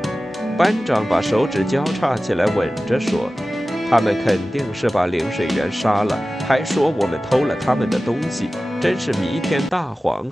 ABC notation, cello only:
X:1
M:4/4
L:1/8
Q:1/4=99
K:Amix
V:1 name="Cello"
z A, B, D C F,2 z | z A, B, D E E2 z | z C B, A, C2 z2 | z A, B,2 B,2 C2 |]